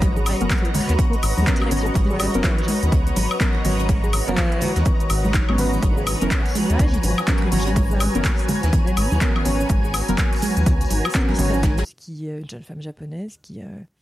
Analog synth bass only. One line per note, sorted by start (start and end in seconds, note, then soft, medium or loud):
0.00 0.34 G#1 loud
0.41 0.47 F#1 medium
0.89 0.96 D#2 medium
1.23 1.33 G#1 medium
1.37 1.44 D#2 medium
1.71 1.90 G#1 medium
1.95 2.27 G#1 loud
2.34 2.41 F#1 medium
2.83 2.89 D#2 medium
2.92 3.11 C#2 medium
3.16 3.27 G#1 medium
3.65 4.21 G#1 loud
4.28 4.35 F#1 medium
4.76 4.83 D#2 medium
5.10 5.42 G#1 loud
5.49 5.78 G#1 medium
5.83 6.14 G#1 loud
6.21 6.28 F#1 medium
6.70 6.77 D#2 medium
6.79 6.98 C#2 medium
7.03 7.14 G#1 medium
7.52 8.08 G#1 loud
8.15 8.22 F#1 medium
8.63 8.70 D#2 medium
8.97 9.07 G#1 medium
9.11 9.18 D#2 medium
9.45 9.64 G#1 medium
9.70 10.02 G#1 loud
10.08 10.15 F#1 medium
10.57 10.64 D#2 medium
10.66 10.85 C#2 medium
10.91 11.01 G#1 medium
11.39 11.85 G#1 loud